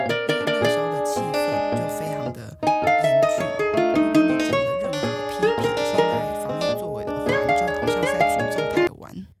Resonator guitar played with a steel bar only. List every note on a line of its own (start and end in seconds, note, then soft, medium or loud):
0.09 0.26 A#4 medium
0.09 0.26 D5 medium
0.29 0.44 A#4 medium
0.29 0.45 D5 medium
0.47 0.62 A#4 medium
0.47 0.63 D5 medium
0.64 2.25 D5 medium
2.67 2.84 G#5 medium
2.87 3.03 F5 medium
3.04 3.21 E5 medium
3.22 3.39 D#5 medium
3.40 3.57 C#5 medium
3.59 3.76 G#4 medium
3.77 3.94 F4 medium
3.95 4.13 D#4 medium
4.14 4.49 D#4 loud
4.53 5.39 C#5 medium
5.42 5.61 A#4 medium
5.64 5.96 A#4 medium
5.98 6.17 A#4 medium
7.29 7.46 C#5 medium
7.49 7.65 F5 medium
7.67 7.83 C#5 medium
7.87 8.03 A#4 medium
8.03 8.20 C#5 medium
8.20 8.38 F5 medium
8.39 8.56 C#5 medium
8.58 8.75 A#4 medium
8.77 8.87 F4 medium